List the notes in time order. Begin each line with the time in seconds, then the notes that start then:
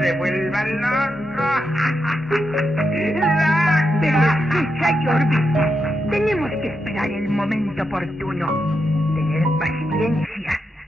Already playing: D#5
0.00 C#3
0.23 G#3
0.45 B3
0.70 G#3
0.91 B3 C#5
1.17 G#3
1.38 B2 B4
1.63 D#3
1.85 B3
2.09 D#3
2.31 B3 G#4
2.54 D#3 C#5
2.78 G#2 D#5
3.01 G#3
3.22 D#3 G#5
3.46 G#3
3.67 D#3 F#5
3.92 G#3
4.14 D#2 G5
4.39 A#2
4.62 D#3
4.85 A#2 G#5
5.07 D#3 G5
5.33 A#2
5.55 C#2 D#5
5.81 G#2
6.04 G#3
6.29 G#2
6.52 G#3 C#5
6.78 G#2
7.01 F#2 B4
7.28 C#3
7.53 F#3
7.76 C#3
8.00 F#3
8.25 C#3
8.48 G#2 C#5 C#6
8.61 D#3
8.73 B3
8.84 D#3
8.95 B3
9.09 D#4
9.21 B3
9.33 D#3
9.45 B3 B4 B5
9.57 D#3
9.69 B3
9.81 D#4
9.92 G#2 A#4 A#5
10.05 D#3
10.16 B3